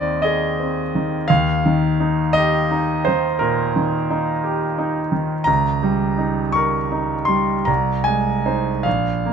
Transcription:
0.00 1.25 D#2 soft
0.00 0.95 D#3 soft
0.00 0.45 C4 soft
0.00 0.22 D5 medium
0.00 0.22 D#5 medium
0.22 0.80 G#4 soft
0.22 1.28 D#5 medium
0.60 1.15 C4 soft
0.95 1.30 D#3 soft
1.28 3.36 D#2 medium
1.28 2.34 F5 medium
1.66 2.21 D#3 soft
2.00 2.56 D#4 soft
2.33 3.04 D#5 medium
2.37 2.92 G4 soft
2.71 3.27 D#4 soft
3.05 3.62 D#3 soft
3.05 3.40 C5 medium
3.39 3.95 A#2 soft
3.39 5.13 A#4 medium
3.76 4.30 D#3 soft
4.10 4.65 D#4 soft
4.44 5.00 G4 soft
4.78 5.34 D#4 soft
5.12 5.48 D#3 soft
5.44 7.64 C#2 medium
5.44 6.54 A#5 medium
5.83 6.41 G3 soft
6.18 6.77 D#4 soft
6.52 7.14 A#4 soft
6.52 7.28 C#6 medium
6.92 7.53 D#4 soft
7.25 7.68 G3 soft
7.25 7.66 C6 medium
7.65 8.81 C2 medium
7.65 8.06 A#5 medium
8.04 8.70 G#3 soft
8.04 8.84 G#5 medium
8.46 8.81 D#4 soft
8.46 8.81 C5 soft
8.83 9.33 A#1 soft
8.83 9.33 F5 medium
9.26 9.33 A#3 soft

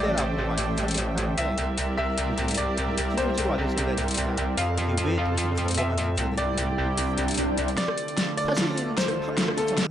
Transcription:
0.00 1.36 A1 medium
0.00 1.34 A3 medium
0.00 1.34 A4 medium
0.00 1.34 C5 medium
0.00 1.30 D5 medium
0.00 1.34 E5 medium
0.00 1.34 G5 medium
0.18 closed hi-hat medium
0.58 closed hi-hat medium
0.78 closed hi-hat soft
0.88 closed hi-hat soft
0.91 closed hi-hat medium
0.94 closed hi-hat medium
0.98 closed hi-hat medium
1.18 closed hi-hat soft
1.37 4.56 C2 medium
1.37 7.73 C4 medium
1.37 4.54 G4 medium
1.37 4.54 A#4 medium
1.37 4.54 D5 medium
1.37 4.54 E5 medium
1.37 1.90 E5 medium
1.37 closed hi-hat medium
1.58 closed hi-hat soft
1.78 closed hi-hat medium
1.98 2.50 E5 medium
2.18 closed hi-hat medium
2.38 closed hi-hat soft
2.48 closed hi-hat soft
2.51 closed hi-hat medium
2.54 3.10 D5 medium
2.54 closed hi-hat medium
2.58 closed hi-hat medium
2.78 closed hi-hat soft
2.98 closed hi-hat medium
3.17 4.50 C5 medium
3.17 closed hi-hat soft
3.38 closed hi-hat medium
3.78 closed hi-hat medium
3.98 closed hi-hat soft
4.08 closed hi-hat soft
4.11 closed hi-hat medium
4.14 closed hi-hat medium
4.17 closed hi-hat medium
4.37 closed hi-hat soft
4.57 6.16 F2 medium
4.57 6.16 F4 medium
4.57 6.16 A4 medium
4.57 5.10 F5 medium
4.57 closed hi-hat medium
4.78 closed hi-hat soft
4.98 closed hi-hat medium
5.18 5.70 F5 medium
5.38 closed hi-hat medium
5.58 closed hi-hat soft
5.68 closed hi-hat soft
5.71 closed hi-hat medium
5.74 closed hi-hat medium
5.78 6.30 E5 medium
5.78 closed hi-hat medium
5.98 closed hi-hat soft
6.17 7.76 C2 medium
6.17 7.76 C3 medium
6.17 7.76 E4 medium
6.17 7.76 G4 medium
6.17 7.76 G5 medium
6.17 closed hi-hat medium
6.38 7.70 D5 medium
6.38 closed hi-hat soft
6.58 closed hi-hat medium
6.97 closed hi-hat medium
6.97 swell medium
7.18 closed hi-hat soft
7.28 closed hi-hat soft
7.31 closed hi-hat medium
7.34 closed hi-hat medium
7.38 closed hi-hat medium
7.58 closed hi-hat soft
7.68 closed hi-hat soft
7.77 9.87 D2 medium
7.77 9.87 D3 medium
7.77 9.87 A3 medium
7.77 9.87 F4 medium
7.77 9.87 A4 medium
7.77 8.30 D5 medium
7.77 snare soft
7.77 closed hi-hat medium
7.77 riser medium
7.88 cross-stick medium
7.98 closed hi-hat medium
8.08 closed hi-hat soft
8.18 snare soft
8.18 closed hi-hat medium
8.37 8.90 D5 medium
8.37 closed hi-hat medium
8.48 cross-stick soft
8.58 snare soft
8.58 closed hi-hat medium
8.78 closed hi-hat soft
8.98 9.50 C5 medium
8.98 snare medium
8.98 closed hi-hat medium
9.08 cross-stick medium
9.08 closed hi-hat soft
9.38 snare soft
9.38 closed hi-hat medium
9.48 cross-stick medium
9.58 9.87 A4 medium
9.58 closed hi-hat soft
9.68 closed hi-hat soft
9.78 snare medium
9.78 closed hi-hat medium

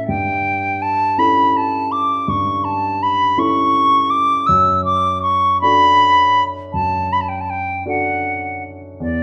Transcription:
0.00 0.12 C#4 soft
0.00 0.12 E4 soft
0.00 0.11 A4 soft
0.08 1.15 G2 soft
0.08 0.83 G5 medium
0.82 1.20 A5 medium
1.18 2.24 C#4 soft
1.18 2.24 E4 soft
1.18 2.24 A4 soft
1.18 1.58 B5 medium
1.57 1.93 A5 medium
1.91 2.30 D6 medium
2.28 3.34 G2 soft
2.28 2.66 C#6 medium
2.64 3.04 A5 medium
3.02 3.40 B5 medium
3.38 4.44 C#4 soft
3.38 4.44 E4 soft
3.38 4.44 A4 soft
3.38 4.11 C#6 medium
4.10 4.48 D6 medium
4.46 5.59 F#2 soft
4.46 4.84 E6 medium
4.84 5.21 D6 medium
5.22 5.60 C#6 medium
5.61 6.69 D4 soft
5.61 6.69 F#4 soft
5.61 6.69 A4 soft
5.61 6.44 B5 medium
6.73 7.83 F#2 soft
6.73 7.14 A5 medium
7.12 7.22 B5 medium
7.21 7.30 A5 soft
7.28 7.42 G5 medium
7.41 7.51 A5 soft
7.50 7.87 G5 medium
7.86 8.97 D4 soft
7.86 8.97 F#4 soft
7.86 8.97 A4 soft
7.86 8.63 F#5 medium
9.00 9.23 E2 soft
9.00 9.23 D5 medium

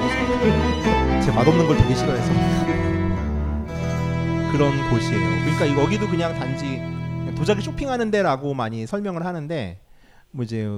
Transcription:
0.00 0.41 C2 medium
0.00 0.38 C3 medium
0.00 0.41 C3 medium
0.00 0.78 A3 medium
0.00 0.12 B3 loud
0.00 0.41 D#4 medium
0.00 0.79 D#4 medium
0.00 0.80 F#4 medium
0.00 0.04 B4 medium
0.10 0.22 C4 loud
0.10 0.21 C5 medium
0.10 0.21 C6 loud
0.20 0.44 B3 loud
0.20 0.42 B4 loud
0.20 0.29 B5 loud
0.42 0.84 D#2 medium
0.42 0.81 D#3 medium
0.42 0.84 D#3 medium
0.42 0.62 A3 loud
0.42 0.84 D#4 medium
0.42 0.64 A4 medium
0.42 0.63 A5 loud
0.63 0.71 B3 medium
0.63 0.72 B4 medium
0.63 0.85 B5 loud
0.81 1.27 C2 medium
0.81 1.27 C3 medium
0.81 1.24 C3 medium
0.81 0.92 A3 loud
0.81 1.23 C4 medium
0.81 1.26 E4 medium
0.81 1.28 E4 medium
0.81 0.93 A5 loud
0.86 1.06 A4 loud
1.06 1.29 G3 medium
1.06 1.28 G4 medium
1.06 1.28 G5 medium
1.24 1.72 A1 medium
1.24 1.68 A2 medium
1.24 1.72 A2 medium
1.24 1.40 A3 medium
1.24 1.69 C4 medium
1.24 1.70 F#4 medium
1.24 1.73 F#4 medium
1.29 1.39 A4 medium
1.29 1.33 A5 loud
1.38 1.50 C4 medium
1.38 1.50 C5 medium
1.38 1.51 C6 loud
1.51 1.59 B3 medium
1.51 1.73 B4 medium
1.51 1.73 B5 loud
1.69 2.18 B1 medium
1.69 2.15 B2 medium
1.69 2.18 B2 medium
1.69 1.80 A3 loud
1.69 2.14 B3 medium
1.69 2.16 D#4 medium
1.73 2.19 D#4 medium
1.73 1.81 A4 medium
1.73 1.96 A5 loud
1.95 2.17 F#3 medium
1.95 2.18 F#4 medium
1.95 2.18 F#5 loud
2.15 2.65 E1 medium
2.15 2.62 E2 medium
2.15 2.66 E2 medium
2.15 2.68 F#3 medium
2.15 2.63 B3 medium
2.15 3.64 E4 medium
2.15 3.44 E4 medium
2.19 2.66 F#4 medium
2.19 2.66 F#5 medium
2.66 3.15 F#1 medium
2.66 3.15 F#2 medium
2.66 3.13 F#2 medium
2.66 3.17 E3 medium
2.66 3.17 E4 medium
2.66 3.17 E5 medium
3.16 3.69 D2 medium
3.16 3.65 D2 medium
3.68 7.63 E1 medium
3.68 7.63 E2 medium
3.68 7.82 E3 medium
3.68 7.63 E4 medium
3.68 7.64 E4 medium
3.68 7.64 E5 medium
3.75 7.89 G3 medium
3.83 7.96 B3 medium
3.89 8.03 E4 medium
3.97 8.10 B4 medium

